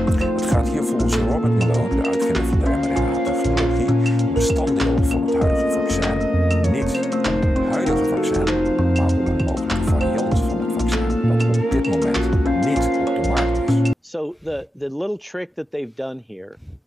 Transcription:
Already playing: F1 F3 C4 F#4 C5 F5
0.07 A3, kick, shaker
0.20 A3 C4 F4 C5, closed hi-hat, claves
0.39 closed hi-hat, shaker
0.50 A#1 A#3 C#4 F4 F5, kick, closed hi-hat, shaker
0.54 A#3
0.70 shaker
0.82 A#3
0.99 A#1 A#3, closed hi-hat, shaker
1.12 A4, clap, closed hi-hat, shaker
1.30 A#3, shaker
1.44 A#2
1.60 A#3, closed hi-hat, claves, shaker
1.74 A#4, closed hi-hat, shaker
1.91 A#1 C#4, shaker
2.04 A#4, closed hi-hat, claves
2.13 closed hi-hat
2.22 A#3, closed hi-hat, shaker
2.35 A#1 F4 F#4, clap, closed hi-hat, shaker
2.53 kick, shaker
2.65 C#4 F4 C5 F5, closed hi-hat
2.83 closed hi-hat, shaker
2.95 A#1 C#4 F4, closed hi-hat, shaker
2.99 A#4
3.14 shaker
3.27 C#5, closed hi-hat
3.44 A#1, closed hi-hat, shaker
3.57 F4, clap, closed hi-hat, shaker
3.76 shaker
3.88 A#2 C#4, closed hi-hat
4.06 closed hi-hat, claves, shaker
4.19 closed hi-hat, shaker
4.36 A#1 A#4, shaker
4.49 A#3, kick, closed hi-hat, claves
4.58 closed hi-hat
4.67 C#4, closed hi-hat, shaker
4.80 A#1 C#4, clap, closed hi-hat, shaker
4.97 C#4 F4 A#4, kick, shaker
5.11 A#3, closed hi-hat, claves
5.28 A#4, closed hi-hat, shaker
5.40 F1 C3 F3 A3 C4 F4 D#5, kick, closed hi-hat, shaker
5.44 A4
5.59 shaker
5.72 A3
5.90 F1 A3, closed hi-hat, shaker
6.03 clap, closed hi-hat, shaker
6.20 A3, shaker
6.34 F2
6.51 A3, closed hi-hat, claves, shaker
6.64 C#5, closed hi-hat, shaker
6.81 F1 C4, shaker
6.95 C5, closed hi-hat, claves
7.03 C#5, closed hi-hat
7.10 A3 C5, closed hi-hat, shaker
7.25 F1 D#4, clap, closed hi-hat, shaker
7.43 kick, shaker
7.55 C4 F4 C5, closed hi-hat
7.73 closed hi-hat, shaker
7.85 F1 C4 D#4 A#4 F5, closed hi-hat, shaker
7.89 F#4
8.04 shaker
8.17 F#4 A4
8.34 F1, closed hi-hat, shaker
8.48 D#4 C5, clap, closed hi-hat, shaker
8.65 shaker
8.79 F2 C4
8.96 closed hi-hat, claves, shaker
9.09 closed hi-hat, shaker
9.26 F1 F4, shaker
9.40 kick, closed hi-hat, claves
9.48 closed hi-hat
9.57 A3, closed hi-hat, shaker
9.70 F1 A3, clap, closed hi-hat, shaker
9.87 A3, kick, shaker
10.00 A3 C4 F4 C5, closed hi-hat, claves
10.18 closed hi-hat, shaker
10.30 A#1 A#3 C#4 F4, kick, closed hi-hat, shaker
10.49 shaker
10.62 A#3
10.79 A#1 A#3, closed hi-hat, shaker
10.92 A4, clap, closed hi-hat, shaker
11.10 A#3, shaker
11.23 A#2
11.40 A#3, closed hi-hat, claves, shaker
11.54 A#4, closed hi-hat, shaker
11.71 A#1 C#4, shaker
11.85 A#4, closed hi-hat, claves
11.93 closed hi-hat
12.02 A#3, closed hi-hat, shaker
12.15 A#1 F4 F#4, clap, closed hi-hat, shaker
12.33 kick, shaker
12.45 C#4 F4 C5 F5, closed hi-hat
12.63 closed hi-hat, shaker
12.75 A#1 C#4 F4 A#4, closed hi-hat, shaker
12.94 shaker
13.07 C#5, closed hi-hat
13.24 A#1, closed hi-hat, shaker
13.37 F4, clap, closed hi-hat, shaker
13.55 shaker
13.68 A#2 C#4, closed hi-hat
13.85 closed hi-hat, claves, shaker

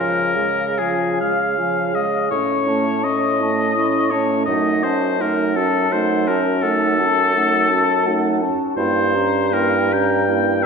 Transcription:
Already playing: C#3 F3 F4 A#4 G#5
0.35 G#3 G#4 F5
0.77 F3 F4 G#4 G#5
1.20 G#3 G#4 F5
1.57 F3 F4 G#5
1.94 G#3 G#4 D#5 F5
2.30 A2 C#4 E4 C#5 C#6
2.67 A3 C#4 A5
3.04 C#4 E4 D#5 C#6
3.41 A3 C#4 A5
3.76 C#4 E4 C#6
4.11 A3 C#4 C#5 A5
4.45 F#2 A3 D#4 D#5 F#5
4.83 C#4 F#4 C5 A5
5.20 A3 D#4 A#4 F#5
5.56 C#4 F#4 A4 A5
5.92 A3 D#4 C5 F#5
6.28 C#4 F#4 A#4 A5
6.62 A3 D#4 A4 F#5
6.99 C#4 F#4 A5
7.35 A3 D#4 F#5
7.68 C#4 A5
7.73 F#4
8.05 A3 D#4 F#5
8.41 C#4 F#4 A5
8.76 G2 A#3 E4 C5 G5
9.15 C#4 G4 A#5
9.52 A#3 E4 A#4 G5
9.91 C#4 G4 G5 A#5
10.28 A#3 E4 G5

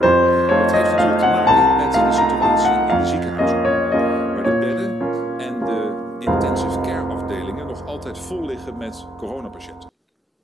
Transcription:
0.03 F2 C5
0.49 A3 D#4 F4 C#5
0.73 D#5
0.98 A3 D#4 F4 F5
1.23 F#5
1.47 C2 A5
1.94 A3 D#4 F4 F5
2.18 A#5
2.42 A3 D#4 F4 A5
2.65 F#5
2.90 F2 F5
3.39 A#3 C#4 F4 D#5
3.65 C#5
3.92 A#3 C#4 F4 D#5
4.44 A#2 C#5
5.01 A#3 C#4 F4
5.61 A#3 C#4 F4
6.27 F1 C2 F3 G#3 C4 F4 F5

